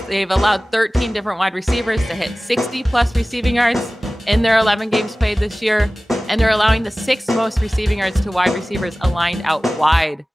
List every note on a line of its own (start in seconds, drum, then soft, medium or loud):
0.36 kick loud
0.36 snare loud
0.95 kick loud
0.95 snare loud
1.68 kick loud
1.68 snare loud
1.68 crash medium
1.97 kick loud
1.97 crash medium
1.97 muted conga soft
1.97 low conga medium
2.13 closed hi-hat soft
2.13 muted conga soft
2.26 closed hi-hat medium
2.26 high conga medium
2.42 closed hi-hat soft
2.56 snare loud
2.56 muted conga soft
2.72 closed hi-hat soft
2.85 kick loud
2.85 open hi-hat medium
3.01 kick medium
3.01 closed hi-hat soft
3.15 kick medium
3.15 closed hi-hat loud
3.15 muted conga soft
3.30 closed hi-hat medium
3.43 kick medium
3.43 closed hi-hat medium
3.43 high conga medium
3.60 closed hi-hat medium
3.74 snare loud
3.74 muted conga soft
3.74 high conga medium
3.88 closed hi-hat soft
3.88 muted conga soft
4.03 snare soft
4.03 closed hi-hat medium
4.03 high conga medium
4.03 low conga medium
4.20 closed hi-hat medium
4.32 kick loud
4.32 closed hi-hat medium
4.32 muted conga soft
4.32 low conga medium
4.48 closed hi-hat soft
4.48 muted conga soft
4.62 closed hi-hat medium
4.62 high conga medium
4.78 closed hi-hat soft
4.92 snare loud
4.92 muted conga soft
5.08 closed hi-hat medium
5.21 kick loud
5.21 open hi-hat medium
5.37 kick medium
5.37 closed hi-hat medium
5.50 closed hi-hat loud
5.50 muted conga soft
5.66 closed hi-hat medium
5.79 kick loud
5.79 closed hi-hat medium
5.79 high conga medium
5.96 closed hi-hat medium
6.10 snare loud
6.10 muted conga soft
6.10 high conga medium
6.24 closed hi-hat soft
6.38 kick loud
6.38 closed hi-hat medium
6.38 high conga medium
6.38 low conga medium
6.55 closed hi-hat medium
6.68 kick loud
6.68 closed hi-hat medium
6.68 low conga medium
6.84 closed hi-hat soft
6.97 closed hi-hat medium
6.97 high conga medium
7.14 closed hi-hat medium
7.28 snare loud
7.43 closed hi-hat soft
7.57 kick loud
7.57 open hi-hat medium
7.72 kick medium
7.72 closed hi-hat medium
7.86 kick loud
7.86 closed hi-hat loud
7.86 muted conga soft
8.01 snare soft
8.01 closed hi-hat medium
8.01 muted conga soft
8.15 kick loud
8.15 closed hi-hat medium
8.15 high conga medium
8.31 closed hi-hat medium
8.46 snare loud
8.46 muted conga soft
8.46 high conga medium
8.60 closed hi-hat soft
8.75 snare soft
8.75 closed hi-hat medium
8.75 high conga medium
8.75 low conga medium
8.91 closed hi-hat medium
9.04 kick loud
9.04 closed hi-hat medium
9.04 muted conga soft
9.04 low conga medium
9.20 closed hi-hat soft
9.33 closed hi-hat medium
9.33 high conga medium
9.49 closed hi-hat medium
9.64 snare loud
9.79 closed hi-hat soft
9.92 kick loud
9.92 open hi-hat medium